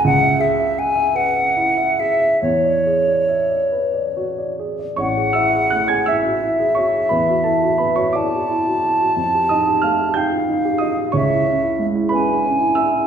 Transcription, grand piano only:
\new Staff \with { instrumentName = "Grand piano" } { \time 6/8 \key a \major \tempo 4. = 58 << { r2. | r2. | <cis'' cis'''>8 <e'' e'''>8 <fis'' fis'''>16 <gis'' gis'''>16 <e'' e'''>4 <cis'' cis'''>8 | <b' b''>8 <a' a''>8 <b' b''>16 <cis'' cis'''>16 <d'' d'''>4. |
r8 <ees'' ees'''>8 <f'' f'''>8 <g'' g'''>4 <ees'' ees'''>8 | <cis'' cis'''>4. <b' b''>4 <e'' e'''>8 | } \\ { cis,16 e''16 gis'16 e''16 fis''16 e''16 b'16 e''16 e'16 e''16 gis'16 e''16 | e,16 d''16 gis'16 d''16 e''16 d''16 b'16 d''16 fis'16 d''16 gis'16 d''16 | a,,16 gis'16 e'16 gis'16 a16 gis'16 e'16 fis'16 e'16 gis'16 fis'16 gis'16 | e,16 fis'16 e'16 fis'16 b16 fis'16 e'16 fis'16 e'16 fis'16 e'16 fis'16 |
f,16 g'16 ees'16 g'16 a16 g'16 ees'16 f'16 ees'16 g'16 f'16 g'16 | cis,16 e'16 cis'16 e'16 gis16 e'16 cis'16 d'16 cis'16 e'16 d'16 e'16 | } >> }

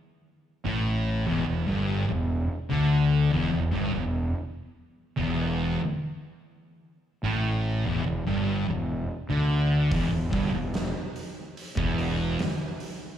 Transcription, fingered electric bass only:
\new Staff \with { instrumentName = "Fingered electric bass" } { \clef bass \time 4/4 \key e \minor \tempo 4 = 73 r8. a,,8. e,,16 e,,16 g,,8 e,,8 r16 d,8. | e,,16 e,,16 g,,16 e,,8 r4 e,,8. r4 | r8. a,,8. e,,16 e,,16 g,,8 e,,8 r16 d,8. | e,,16 e,,16 g,,16 e,,8 r4 e,,8. r4 | }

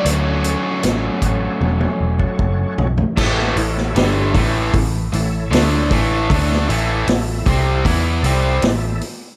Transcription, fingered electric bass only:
\new Staff \with { instrumentName = "Fingered electric bass" } { \clef bass \time 4/4 \key fis \minor \tempo 4 = 77 d,4 a,,8 a,,8 e,,8 e,,8 fis,,8 b,,8 | \key a \mixolydian a,,8 a,,8 g,,8 a,,8 a,,8 a,,8 d,8 a,,8 | d,8 a,,8 a,,8 c,8 e,8 c,8 a,,8 r8 | }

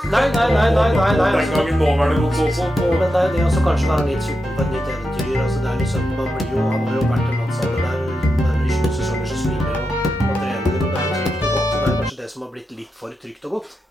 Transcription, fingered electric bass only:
\new Staff \with { instrumentName = "Fingered electric bass" } { \clef bass \time 4/4 \key g \minor \tempo 4 = 198 g,,4. d,4. a,,4~ | a,,4. ees,4. bes,,4~ | bes,,4. f,4. d,4~ | d,4. a,,4. g,,4~ |
g,,4. bes,,4. a,,4~ | a,,4. a,4. bes,4~ | bes,4. f,4. d,4~ | d,4. a,,4. g,,4~ |
g,,4. g,4. fis,4~ | fis,4. a,,4. a,,4 | }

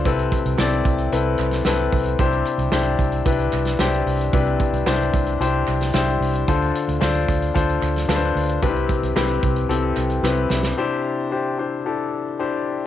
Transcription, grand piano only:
<<
  \new Staff \with { instrumentName = "Grand piano" } { \time 4/4 \key c \major \tempo 4 = 112 <c' e' a' b'>8 r8 <c' e' a' d''>8 r8 <c' e' a' b'>8 r8 <c' e' a' b'>8 r8 | <d' e' g' c''>8 r8 <d' e' g' c''>8 r8 <d' e' g' b'>8 r8 <d' e' g' c''>8 r8 | <d' e' g' b'>8 r8 <d' e' g' c''>8 r8 <d' e' g' c''>8 r8 <d' e' g' c''>8 r8 | <d' f' a' c''>8 r8 <d' f' a' c''>8 r8 <d' f' a' c''>8 r8 <d' f' a' b' c''>8 r8 |
<c' d' e' g' b'>8 r8 <c' e' g' b'>8 r8 <c' e' g' a'>8 r8 <c' e' g' b' b''>8 e''8 | <d' e' g' c''>8 r8 <d' e' g' c''>8 <d' e' g' c''>8 <d' e' g' a'>8 r8 <d' e' g' c''>8 r8 | }
  \new Staff \with { instrumentName = "Grand piano" } { \clef bass \time 4/4 \key c \major c4. r2 r8 | c4. r2 r8 | c4. r2 r8 | d4. r2 r8 |
c4. r2 r8 | c4. r2 r8 | }
>>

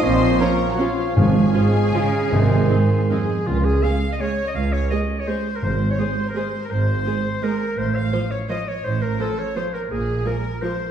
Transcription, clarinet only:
\new Staff \with { instrumentName = "Clarinet" } { \time 3/4 \key des \major \tempo 4 = 164 ees''4 des''4. r8 | f''2.~ | f''2 aes'4 | f'8 aes'8 f''8. ees''16 des''8. ees''16 |
f''8 des''8 ees''8. des''16 c''8. bes'16 | c''8. des''16 c''8. bes'16 c''8. bes'16 | c''2 bes'4 | c''8 f''4 des''8 ees''8 des''8 |
c''8 bes'8 a'8 des''8 c''8 bes'8 | aes'4 bes'4 c''4 | }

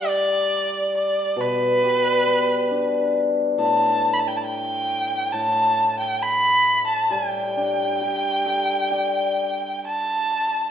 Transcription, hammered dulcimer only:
\new Staff \with { instrumentName = "Hammered dulcimer" } { \time 4/4 \tempo 4 = 68 g4. b,8 g8 b8 d'4 | a,2 a,2 | g8 d'8 g'8 a'8 d''2 | }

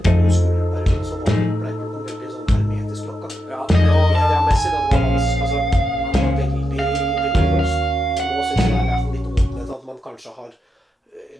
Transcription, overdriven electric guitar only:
\new Staff \with { instrumentName = "Overdriven electric guitar" } { \time 12/8 \key f \phrygian \tempo 4. = 49 r1 r8 ees''8 a''8 gis''8 | f''2~ f''16 f''8 f''8 f''8. ges''4 r4 | }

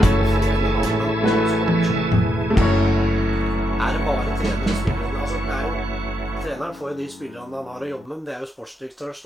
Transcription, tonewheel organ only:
<<
  \new Staff \with { instrumentName = "Tonewheel organ" } { \time 6/8 \key fis \minor \tempo 4. = 43 <cis' e' a'>2~ <cis' e' a'>8 r8 | <e a cis' fis'>2.~ | <e a cis' fis'>2. | }
  \new Staff \with { instrumentName = "Tonewheel organ" } { \time 6/8 \key fis \minor <e a gis'>2. | r2. | r2. | }
>>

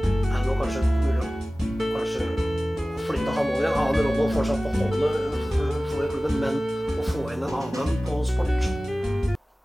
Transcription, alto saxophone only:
\new Staff \with { instrumentName = "Alto saxophone" } { \time 4/4 \key a \major \tempo 4 = 153 a'8 fis'4 e'4. fis'8 r8 | r8 a'4 a'8 a'4 gis'8 a'8 | b'8 cis''4. cis''4 e'8 fis'8~ | fis'8 a'4. g'8 a'4 a'8~ |
a'2.~ a'8 r8 | \key b \dorian r4 fis'8 fis'4 g'4 f'8 | }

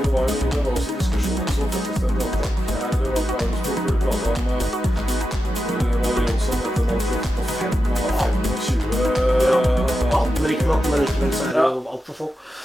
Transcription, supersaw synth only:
\new Staff \with { instrumentName = "Supersaw synth" } { \time 4/4 \key gis \minor \tempo 4 = 125 << { <b dis'>1 | <fis' b'>1~ | <fis' b'>1~ | <fis' b'>1~ |
<fis' b'>1 | <b dis'>1 | } \\ { gis1 | gis1~ | gis1~ | gis1~ |
gis1~ | gis1 | } >> }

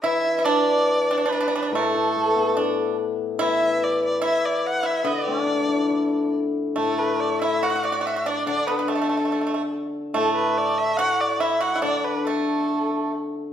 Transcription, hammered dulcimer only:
\new Staff \with { instrumentName = "Hammered dulcimer" } { \clef bass \time 2/4 \tempo 4 = 71 e2 | a,16 e16 a16 b16 e'4 | e2 | d16 a16 d'16 e'16 a'4 |
a,2 | d2 | a,2 | d2 | }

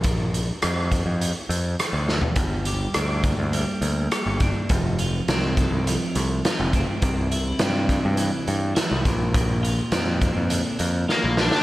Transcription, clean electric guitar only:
\new Staff \with { instrumentName = "Clean electric guitar" } { \time 4/4 \key bes \lydian \tempo 4 = 103 r1 | g,8 g'8 d'8 bes8 g8 bes8 g'8 d'8 | f,8 f'8 c'8 a8 f8 a8 f'8 c'8 | c8 e'8 c'8 g8 e8 g8 e'8 bes,8 |
bes,8 f'8 c'8 bes8 d8 bes8 f'8 c'8 | }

